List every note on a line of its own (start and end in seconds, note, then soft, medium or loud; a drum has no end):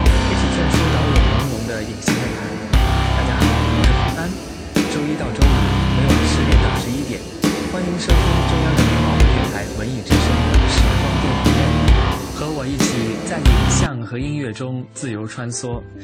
0.06 0.69 C1 medium
0.06 0.72 C2 medium
0.06 0.73 G2 medium
0.06 0.73 C3 loud
0.06 kick loud
0.06 crash loud
0.73 1.13 D#1 medium
0.73 1.15 D#2 medium
0.73 1.15 A#2 medium
0.73 1.16 D#3 loud
0.73 snare loud
0.73 open hi-hat medium
1.15 1.38 C1 medium
1.15 1.39 C2 medium
1.15 1.39 G2 medium
1.15 1.40 C3 medium
1.15 kick loud
1.39 open hi-hat medium
2.06 snare loud
2.06 open hi-hat medium
2.73 3.37 C1 medium
2.73 3.39 C2 medium
2.73 3.40 G2 medium
2.73 3.40 C3 loud
2.73 kick loud
2.73 open hi-hat medium
3.40 3.81 D#1 medium
3.40 3.82 D#2 medium
3.40 3.82 A#2 medium
3.40 3.83 D#3 medium
3.40 snare loud
3.40 open hi-hat medium
3.83 4.06 C1 medium
3.83 4.06 C2 medium
3.83 4.07 G2 medium
3.83 4.07 C3 medium
3.83 kick loud
4.08 open hi-hat soft
4.75 snare loud
4.75 open hi-hat soft
5.42 6.05 C1 medium
5.42 6.08 C2 medium
5.42 6.08 G2 loud
5.42 6.09 C3 medium
5.42 kick loud
5.42 open hi-hat soft
6.08 6.49 D#1 medium
6.08 6.51 D#2 medium
6.08 6.51 A#2 loud
6.08 6.51 D#3 loud
6.08 snare loud
6.08 open hi-hat soft
6.52 6.74 C1 medium
6.52 6.75 C2 medium
6.52 6.75 G2 medium
6.52 6.75 C3 medium
6.52 kick loud
6.76 open hi-hat medium
7.42 snare loud
7.42 open hi-hat medium
8.09 8.73 C1 medium
8.09 8.76 C2 medium
8.09 8.77 G2 loud
8.09 8.77 C3 loud
8.09 kick loud
8.09 open hi-hat medium
8.76 9.17 D#1 medium
8.76 9.19 D#2 medium
8.76 9.19 A#2 medium
8.76 9.19 D#3 loud
8.76 snare loud
8.76 open hi-hat medium
9.20 9.42 C1 medium
9.20 9.43 C2 medium
9.20 9.43 G2 medium
9.20 9.44 C3 loud
9.20 kick loud
9.44 open hi-hat soft
10.10 10.51 D#1 medium
10.10 10.53 D#2 medium
10.10 10.53 A#2 medium
10.10 10.53 D#3 medium
10.10 snare loud
10.10 open hi-hat medium
10.54 10.76 C1 medium
10.54 10.77 C2 medium
10.54 10.77 G2 medium
10.54 10.78 C3 medium
10.54 kick loud
10.78 11.41 C1 medium
10.78 11.44 C2 medium
10.78 11.44 G2 loud
10.78 11.45 C3 loud
10.78 kick loud
10.78 open hi-hat medium
11.44 11.85 D#1 medium
11.44 11.87 D#2 medium
11.44 11.87 A#2 medium
11.44 11.87 D#3 loud
11.44 snare loud
11.44 open hi-hat medium
11.88 12.10 C1 medium
11.88 12.11 C2 medium
11.88 12.11 G2 medium
11.88 12.11 C3 medium
11.88 kick loud
12.12 open hi-hat medium
12.79 snare loud
12.79 open hi-hat medium
13.45 13.86 C1 medium
13.45 13.86 C2 medium
13.45 13.86 G2 loud
13.45 13.86 C3 loud
13.45 kick loud
13.45 open hi-hat medium